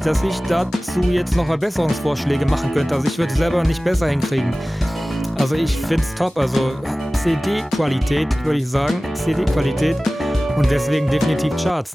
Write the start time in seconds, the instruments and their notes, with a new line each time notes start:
0.00 slap bass A1, muted clean electric guitar stroke, closed hi-hat
0.15 slap bass B1, muted clean electric guitar stroke, kick, closed hi-hat
0.29 clean electric guitar F#4 A4 D5, closed hi-hat
0.44 slap bass B1, clean electric guitar F#4 A4 D5, closed hi-hat
0.59 muted clean electric guitar stroke, closed hi-hat
0.73 muted clean electric guitar stroke, snare, clap
0.88 slap bass D2, clean electric guitar F#4 A4 E5, closed hi-hat
1.02 clean electric guitar F#4 A4 D5, kick, closed hi-hat
1.17 slap bass B1, muted clean electric guitar stroke, closed hi-hat
1.31 slap bass B2, muted clean electric guitar stroke, kick, closed hi-hat
1.46 muted clean electric guitar stroke, closed hi-hat
1.61 closed hi-hat
1.75 slap bass B1, muted clean electric guitar stroke, closed hi-hat
1.89 slap bass D2, clean electric guitar F#4 A4 D5, snare, clap
2.04 muted clean electric guitar stroke, closed hi-hat
2.18 slap bass E2, muted clean electric guitar stroke, closed hi-hat
2.33 clean electric guitar E4 G#4 E5, closed hi-hat
2.47 slap bass E2, muted clean electric guitar stroke, kick, closed hi-hat
2.62 clean electric guitar E4 G#4 E5, closed hi-hat
2.77 slap bass E2, clean electric guitar E4 G#4 E5, closed hi-hat
2.91 muted clean electric guitar stroke, closed hi-hat
3.06 muted clean electric guitar stroke, snare, clap
3.20 slap bass G#2, clean electric guitar E4 G#4 D5, closed hi-hat
3.35 clean electric guitar E4 G#4 D5, kick, closed hi-hat
3.50 slap bass E2, muted clean electric guitar stroke, closed hi-hat
3.64 slap bass E3, muted clean electric guitar stroke, kick, closed hi-hat
3.79 muted clean electric guitar stroke, closed hi-hat
3.93 kick, closed hi-hat
4.08 slap bass E2, muted clean electric guitar stroke, closed hi-hat
4.23 muted clean electric guitar stroke, snare, clap
4.37 slap bass F#2, clean electric guitar E4 G#4 D5, closed hi-hat
4.51 slap bass F#1, clean electric guitar E4 G#4 D5, closed hi-hat
4.66 slap bass G#1, muted clean electric guitar stroke, closed hi-hat
4.81 slap bass A1, muted clean electric guitar stroke, kick, closed hi-hat
4.95 clean electric guitar C#4 G#4 B4, closed hi-hat
5.10 slap bass A1, clean electric guitar C#4 G#4 B4, closed hi-hat
5.24 muted clean electric guitar stroke, closed hi-hat
5.39 muted clean electric guitar stroke, snare, clap
5.53 slap bass B1, clean electric guitar C#4 G#4 C#5, closed hi-hat
5.68 clean electric guitar C#4 G#4 B4, kick, closed hi-hat
5.83 slap bass A1, muted clean electric guitar stroke, closed hi-hat
5.97 slap bass A2, muted clean electric guitar stroke, kick, closed hi-hat
6.12 muted clean electric guitar stroke, closed hi-hat
6.26 closed hi-hat
6.41 slap bass B1, muted clean electric guitar stroke, closed hi-hat
6.55 slap bass C#2, clean electric guitar C#4 G#4 B4, snare, clap
6.70 muted clean electric guitar stroke, closed hi-hat
6.85 slap bass D2, muted clean electric guitar stroke, closed hi-hat
6.99 clean electric guitar D4 F#4 D5, closed hi-hat
7.14 slap bass D2, muted clean electric guitar stroke, kick, closed hi-hat
7.28 clean electric guitar D4 F#4 D5, closed hi-hat
7.43 slap bass D2, clean electric guitar D4 F#4 D5, closed hi-hat
7.57 muted clean electric guitar stroke, closed hi-hat
7.72 muted clean electric guitar stroke, snare, clap
7.86 slap bass F#2, clean electric guitar D4 F#4 C#5, closed hi-hat
8.01 clean electric guitar D4 F#4 C#5, kick, closed hi-hat
8.16 slap bass D2, muted clean electric guitar stroke, closed hi-hat
8.30 slap bass B2, muted clean electric guitar stroke, kick, closed hi-hat
8.45 muted clean electric guitar stroke, closed hi-hat
8.59 closed hi-hat
8.74 slap bass B1, muted clean electric guitar stroke, closed hi-hat
8.89 muted clean electric guitar stroke, snare, clap
9.03 slap bass D2, clean electric guitar F#4 A4 D5, closed hi-hat
9.18 slap bass G#1, clean electric guitar F#4 A4 D5, alto saxophone A4, closed hi-hat
9.33 slap bass A1, muted clean electric guitar stroke, closed hi-hat
9.47 slap bass B1, fm electric piano C#4 D4 F#4 A4, alto saxophone B4, muted clean electric guitar stroke, kick, closed hi-hat
9.61 clean electric guitar F#4 A4 D5, closed hi-hat
9.76 slap bass B1, clean electric guitar F#4 A4 D5, alto saxophone C#5, closed hi-hat
9.91 muted clean electric guitar stroke, closed hi-hat
9.99 alto saxophone E5
10.06 alto saxophone D5, muted clean electric guitar stroke, snare, clap
10.19 slap bass D2, fm electric piano B3 D4 F#4 A4, clean electric guitar F#4 A4 E5, closed hi-hat
10.34 clean electric guitar F#4 A4 D5, kick, closed hi-hat
10.49 slap bass B1, muted clean electric guitar stroke, closed hi-hat
10.64 slap bass B2, alto saxophone C#5, muted clean electric guitar stroke, kick, closed hi-hat
10.78 muted clean electric guitar stroke, closed hi-hat
10.92 closed hi-hat
11.07 slap bass B1, alto saxophone C#5, muted clean electric guitar stroke, closed hi-hat
11.21 slap bass D2, fm electric piano C#4 D4 F#4 B4, clean electric guitar F#4 A4 D5, snare, clap
11.36 muted clean electric guitar stroke, closed hi-hat
11.50 slap bass E2, fm electric piano D4 F#4 G#4 B4, alto saxophone D5, muted clean electric guitar stroke, open hi-hat
11.65 clean electric guitar E4 G#4 E5, closed hi-hat